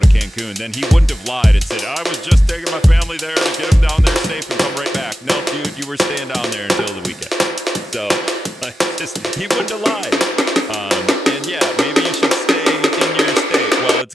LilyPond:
\new DrumStaff \with { instrumentName = "Drums" } \drummode { \time 4/4 \tempo 4 = 171 <hh bd cymr>8 <hh cymr>8 <hh cymr>8 <hh cymr>8 <hh cymr>16 sn16 <hh bd cymr>8 <hh cymr>8 <hh cymr>8 | <hh bd cymr>8 <hh cymr>16 sn16 <hh hho>8 <hh cymr>16 sn16 <hh cymr>8 <hh bd cymr>8 <hh cymr>8 <hh cymr sn>8 | <hh bd cymr>8 <hh cymr>8 <hh cymr>8 <hh hho sn>32 <hho sn>32 <hho sn>16 <hh cymr>16 sn16 <hh bd cymr>8 <hh cymr>16 bd16 <hh hho sn>16 <hho sn>16 | <hh bd cymr>8 <hh cymr>16 sn16 <hh hho bd sn>8 <hh cymr>16 sn16 <hh bd cymr>8 <hh cymr>8 <hh bd cymr sn>8 <hh cymr sn>8 |
<hh bd cymr>8 <hh cymr>8 <hh bd cymr sn>8 <hh cymr>8 <hh bd cymr>16 sn16 <hh cymr>8 <hh bd cymr sn>16 ss16 <hh cymr>8 | <hh bd cymr>8 <hh cymr>16 sn16 <hh hho bd sn>8 <hh cymr>16 sn16 <hh bd cymr>8 <hh cymr>8 <hh bd cymr sn>8 <hh cymr sn>8 | <hh bd cymr>8 <hh cymr>8 <hh bd cymr sn>8 <hh cymr>8 <hh bd cymr>16 sn16 <hh cymr>8 <hh bd cymr sn>16 ss16 <hh cymr>8 | <hh bd cymr sn>8 <hh cymr>16 sn16 <hh hho bd sn>8 <hh cymr sn>16 sn16 <hh bd cymr sn>8 <hh cymr>8 <hh bd cymr sn>8 <hh cymr sn>8 |
<hh bd cymr sn>8 <hh cymr>8 <hh bd cymr sn>8 <hh cymr sn>8 <hh bd cymr sn>16 sn16 <hh cymr>16 sn16 <hh bd cymr sn>8 <hh cymr sn>8 | <hh bd cymr sn>8 <hh cymr sn>16 sn16 <hh hho bd sn>8 <hh cymr sn>16 sn16 <hh bd cymr sn>8 <hh cymr sn>8 <hh bd cymr sn>8 <hh hho sn>8 | }